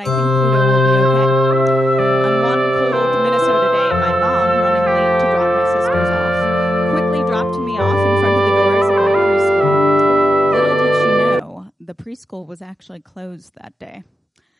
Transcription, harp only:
\new Staff \with { instrumentName = "Harp" } { \time 4/4 \key c \major \tempo 4 = 64 c8 c'8 g'8 e'8 g8 c'8 g'8 e'8 | f,8 a8 a'8 f'8 f,8 a8 a'8 f'8 | g,8 b8 a'8 f'8 d8 b8 a'8 f'8 | }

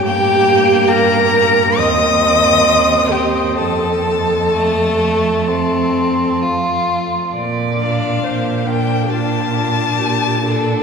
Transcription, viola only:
\new Staff \with { instrumentName = "Viola" } { \time 4/4 \key bes \major \tempo 4 = 66 g'4 bes'4 ees''4. g'8 | a'2. r4 | d''4 c''8 bes'8 f'4 g'8 a'8 | }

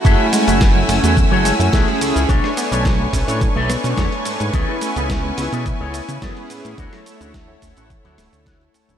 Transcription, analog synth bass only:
\new Staff \with { instrumentName = "Analog synth bass" } { \clef bass \time 4/4 \key fis \minor \tempo 4 = 107 fis,,16 r8 fis,,8. fis,,16 e,8 fis,,8 fis,16 b,,16 r16 cis,16 cis,16 | b,,16 r8 b,,8. b,,16 a,8 b,,8 b,16 e,16 r16 gis,16 gis,16 | cis,16 r8 cis,8. cis,16 b,8 cis,8 cis16 fis,16 r16 a,16 a,16 | d,16 r8 d,8. d,16 a,,8 d,16 d,,16 d,8. d,,16 d,,16 | }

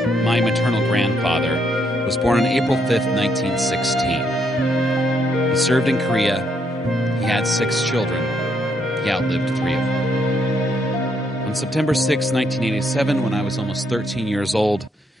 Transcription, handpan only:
<<
  \new Staff \with { instrumentName = "Handpan" } { \time 6/8 \key c \minor \tempo 4. = 53 << { c''8 g''4. r8 c''8~ | c''8 g''4. r8 ees''8~ | ees''8 g''4. r8 ees''8~ | ees''8 g''4. r8 c''8~ |
c''8 g''4. r8 ees''8~ | ees''8 r2 r8 | } \\ { bes4 g'4 ees''4 | c'4 bes'4 f''4 | c'4 bes'4 f''4 | bes4 g'4 ees''4 |
c'4 bes'4 f''4 | r2. | } >> }
  \new Staff \with { instrumentName = "Handpan" } { \clef bass \time 6/8 \key c \minor bes,2. | c2. | c2. | bes,2. |
c2. | <c c' c''>2. | }
>>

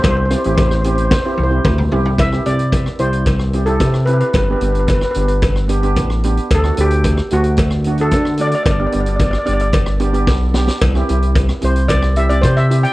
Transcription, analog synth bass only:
\new Staff \with { instrumentName = "Analog synth bass" } { \clef bass \time 4/4 \key c \major \tempo 4 = 111 c,8. a,,4.~ a,,16 c,8 d,8 c,8 | c,8 c,4 c,4. c4 | g,,8 g,,4 g,,4. a,,4 | d,8 d,4 d,4. d4 |
g,,8 g,,4 g,,4. b,,4 | c,8 c,4 c,4. c4 | }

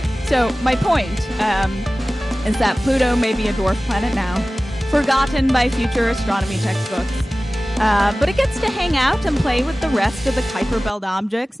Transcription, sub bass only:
\new Staff \with { instrumentName = "Sub bass" } { \clef bass \time 4/4 \key a \minor \tempo 4 = 132 a,,8. a,,8. a,,16 r16 a,,16 a,,8. r16 e,,8. | a,,8. a,,8. a,,16 r8 a,,8. r16 e,,8. | a,,8. a,,8. a,,16 r16 a,,16 a,,8. r16 e,,8. | a,,8. a,,8. a,,16 r8 a,8. r16 a,,8. |
a,,8. a,,8. a,,16 r16 a,,16 a,,8. r16 e,,8. | a,,8. a,,8. a,,16 r8 a,,8. r16 e,,8. | }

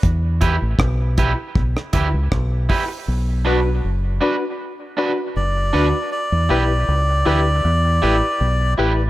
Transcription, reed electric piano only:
\new Staff \with { instrumentName = "Reed electric piano" } { \time 4/4 \key b \minor \tempo 4 = 79 r1 | r8 <d' fis' b'>16 r8. <d' fis' b'>16 r8. <d' fis' b'>16 <fis' b'>16 r8 <d' fis' b'>16 r16 | r8 <e' g' b'>16 r8. <e' g' b'>16 r8. <e' g' b'>16 r8. <e' g' b'>16 r16 | }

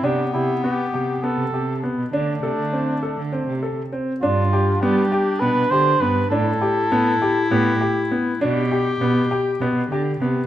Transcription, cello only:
\new Staff \with { instrumentName = "Cello" } { \clef bass \time 7/8 \key g \mixolydian \tempo 4 = 100 c16 r16 c8 r8 c8 r16 c16 c8. b,16 | d8 c16 d8 r8 d8 c8 r8. | g,4 g8 r8 b,16 b,16 d8 g,8 | a,8 r8 a,8 r8 a,8 r4 |
b,4 b,8 r8 b,16 b,16 d8 c8 | }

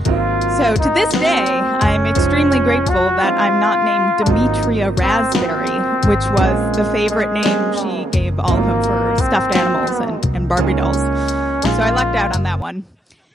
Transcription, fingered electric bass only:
\new Staff \with { instrumentName = "Fingered electric bass" } { \clef bass \time 6/8 \key aes \mixolydian \tempo 4. = 57 aes,,2~ aes,,8 ges,,8 | f,,4. r4. | aes,,2~ aes,,8 aes,,8 | bes,,4. f,,4 ges,,8 |
aes,,2~ aes,,8 c,8 | des,4. bes,,4 ges,,8 | }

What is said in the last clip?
So to this day, I'm extremely grateful that I'm not named Demetria Raspberry, which was the favorite name she gave all of her stuffed animals and, and Barbie dolls. So I lucked out on that one.